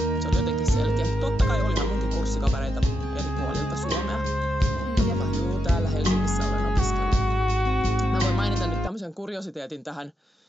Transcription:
0.00 0.65 D#2 medium
0.00 2.82 D#3 medium
0.00 0.32 A#3 medium
0.00 0.15 D#4 soft
0.00 0.69 A#4 medium
0.15 0.51 D#4 medium
0.33 0.76 A#3 soft
0.33 kick medium
0.33 closed hi-hat medium
0.51 0.86 D#4 medium
0.68 1.36 G#1 loud
0.68 1.75 G#2 medium
0.68 1.36 A#4 medium
0.68 kick medium
0.68 closed hi-hat medium
0.86 1.22 C4 soft
1.03 1.40 G#3 soft
1.03 closed hi-hat soft
1.23 1.58 C4 soft
1.39 2.79 G#1 medium
1.39 2.11 G#3 medium
1.39 1.79 C5 medium
1.39 kick medium
1.39 closed hi-hat medium
1.58 1.94 C4 soft
1.76 2.90 G#2 medium
1.76 2.57 A#4 medium
1.76 cross-stick loud
1.76 closed hi-hat medium
1.94 2.31 C4 soft
2.11 2.48 G#3 soft
2.11 closed hi-hat soft
2.31 2.66 C4 soft
2.47 3.18 G#3 soft
2.47 kick medium
2.47 closed hi-hat medium
2.66 3.00 C4 soft
2.83 3.51 C#2 medium
2.83 3.87 C#3 medium
2.83 3.86 G#4 medium
2.83 kick medium
2.83 closed hi-hat medium
3.00 3.35 C4 medium
3.18 3.54 G#3 soft
3.18 closed hi-hat soft
3.36 3.71 C4 medium
3.54 4.94 C#2 medium
3.54 4.24 G#3 soft
3.54 closed hi-hat soft
3.72 4.06 C4 soft
3.84 3.93 C#5 medium
3.89 5.04 C#3 medium
3.89 5.01 C5 medium
3.89 cross-stick medium
3.89 closed hi-hat medium
4.07 4.40 C4 soft
4.24 4.60 G#3 soft
4.24 closed hi-hat soft
4.42 4.78 C4 soft
4.60 5.32 G#3 medium
4.60 kick medium
4.60 closed hi-hat medium
4.79 5.04 C4 medium
4.97 5.65 F#1 medium
4.97 6.03 F#3 medium
4.97 5.70 A#4 medium
4.97 kick medium
4.97 closed hi-hat medium
5.14 5.50 C#4 medium
5.33 5.67 G#3 medium
5.33 closed hi-hat medium
5.51 5.85 C#4 soft
5.68 7.08 F#1 medium
5.68 6.40 G#3 medium
5.68 kick medium
5.68 closed hi-hat medium
5.86 6.21 C#4 soft
6.04 7.33 F#3 medium
6.04 6.81 G#4 medium
6.04 cross-stick loud
6.04 closed hi-hat medium
6.22 6.57 C#4 medium
6.40 6.75 G#3 soft
6.40 closed hi-hat soft
6.58 6.93 C#4 medium
6.76 7.48 G#3 medium
6.76 8.24 F#4 loud
6.76 kick medium
6.76 closed hi-hat medium
6.94 7.19 C#4 medium
7.12 7.80 G#1 medium
7.12 8.18 G#2 medium
7.12 kick medium
7.12 closed hi-hat medium
7.30 7.64 C4 medium
7.48 7.83 G#3 soft
7.48 closed hi-hat soft
7.65 8.00 C4 medium
7.84 8.88 G#1 medium
7.84 8.55 G#3 medium
7.84 closed hi-hat medium
8.01 8.37 C4 soft
8.20 8.88 G#2 medium
8.20 8.88 F4 medium
8.20 cross-stick loud
8.20 closed hi-hat medium
8.38 8.73 C4 medium
8.56 8.88 G#3 medium
8.56 closed hi-hat soft
8.74 8.88 C4 soft

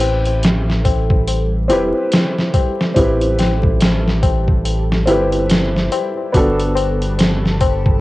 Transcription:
0.00 1.71 A1 loud
0.00 8.00 G3 medium
0.00 1.65 C4 medium
0.00 1.65 E4 medium
0.00 1.66 G4 medium
0.00 8.00 A4 medium
0.00 1.67 B4 medium
0.00 closed hi-hat medium
0.00 tabla na medium
0.25 closed hi-hat soft
0.25 tabla na soft
0.43 snare loud
0.43 closed hi-hat medium
0.43 tabla na soft
0.68 snare soft
0.68 tabla na soft
0.85 kick medium
0.85 closed hi-hat medium
0.85 tabla na medium
1.10 kick medium
1.10 tabla na soft
1.27 closed hi-hat medium
1.27 tabla na soft
1.53 tabla na soft
1.68 1.92 E1 medium
1.68 2.91 C4 medium
1.68 2.92 E4 medium
1.68 2.93 G4 medium
1.68 closed hi-hat medium
1.68 tabla na medium
1.72 2.94 B4 medium
1.94 tabla na soft
2.12 snare loud
2.12 closed hi-hat medium
2.12 tabla na soft
2.38 snare soft
2.38 tabla na soft
2.54 kick medium
2.54 closed hi-hat medium
2.54 tabla na medium
2.79 snare soft
2.79 tabla na soft
2.94 5.09 A1 loud
2.94 5.03 C4 medium
2.94 5.03 E4 medium
2.94 5.04 G4 medium
2.94 kick loud
2.94 closed hi-hat medium
2.94 tabla na soft
2.99 5.05 B4 medium
3.21 closed hi-hat soft
3.21 tabla na soft
3.39 snare soft
3.39 closed hi-hat medium
3.39 tabla na medium
3.63 kick medium
3.63 tabla na soft
3.81 snare loud
3.81 closed hi-hat medium
3.81 tabla na soft
4.07 snare soft
4.07 tabla na soft
4.23 kick medium
4.23 closed hi-hat medium
4.23 tabla na medium
4.48 kick medium
4.48 tabla na soft
4.65 closed hi-hat medium
4.65 tabla na soft
4.90 snare soft
4.90 tabla na soft
5.06 5.89 G1 medium
5.06 6.29 C4 medium
5.06 6.30 E4 medium
5.06 6.31 G4 medium
5.06 closed hi-hat medium
5.06 tabla na medium
5.10 6.32 B4 medium
5.32 closed hi-hat soft
5.32 tabla na soft
5.49 snare loud
5.49 closed hi-hat medium
5.49 tabla na soft
5.75 snare soft
5.75 tabla na soft
5.92 closed hi-hat medium
5.92 tabla na medium
6.17 tabla na soft
6.32 8.00 G1 loud
6.32 8.00 B3 medium
6.32 8.00 D4 medium
6.32 8.00 F#4 medium
6.32 kick loud
6.32 closed hi-hat medium
6.32 tabla na soft
6.37 8.00 A4 medium
6.59 closed hi-hat soft
6.59 tabla na soft
6.75 closed hi-hat medium
6.75 tabla na medium
7.01 closed hi-hat soft
7.01 tabla na soft
7.18 snare loud
7.18 closed hi-hat medium
7.18 tabla na soft
7.44 snare soft
7.44 tabla na soft
7.61 kick medium
7.61 closed hi-hat medium
7.61 tabla na medium
7.86 kick medium
7.86 tabla na soft

